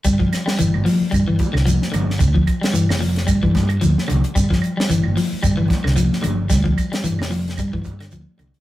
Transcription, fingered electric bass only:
X:1
M:4/4
L:1/16
Q:"Swing 16ths" 1/4=112
K:C
V:1 name="Fingered electric bass" clef=bass
G,,,2 z2 G,,, G,,, z2 G,,, G,,, z C,,2 z G,,,2 | D,,2 z2 G,, F,,,3 G,,, G,, G,,2 D,, z C,, z | G,,,2 z2 G,,, G,,, z2 G,,, G,,, z C,,2 z G,,,2 | D,,2 z2 G,, F,,,3 G,,, G,, G,,2 D,, z C,, z |]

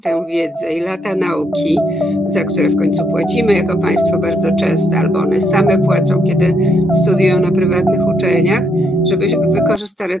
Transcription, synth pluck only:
X:1
M:4/4
L:1/8
Q:1/4=123
K:Edor
V:1 name="Synth pluck"
e2 z4 d e | d4 e f3 | e2 z4 d e | d4 e d z2 |
e2 z4 d e |]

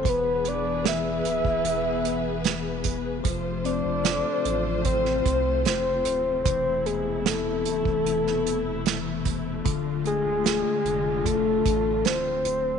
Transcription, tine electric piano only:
X:1
M:4/4
L:1/8
Q:1/4=75
K:Am
V:1 name="Tine electric piano"
E, B, ^G2 B,4 | F, C A2 C4 | E, B, E,2 B,4 | D, A, F2 A,4 |]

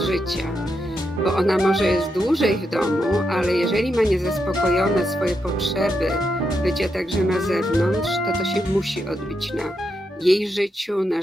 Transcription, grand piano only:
X:1
M:4/4
L:1/8
Q:"Swing" 1/4=195
K:Cm
V:1 name="Grand piano"
z6 z [F,A,CEG] | z6 z [F,B,CDA] | z6 z [F,B,DEG] | z6 z [F,A,=B,DG] |
z3 [F,A,=B,DG]3 z2 | z [E,B,CDG] z4 [E,B,CDF] z | z8 | z2 [A,CDF]3 z3 |
z6 z [G,=B,DF] |]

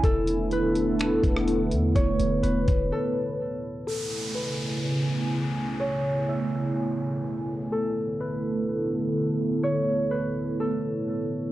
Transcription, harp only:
X:1
M:4/4
L:1/8
Q:1/4=125
K:A
V:1 name="Harp"
A2 B6 | c2 B2 A2 z2 | A2 B6 | c2 e4 z2 |
A2 B6 | c2 B2 A2 z2 |]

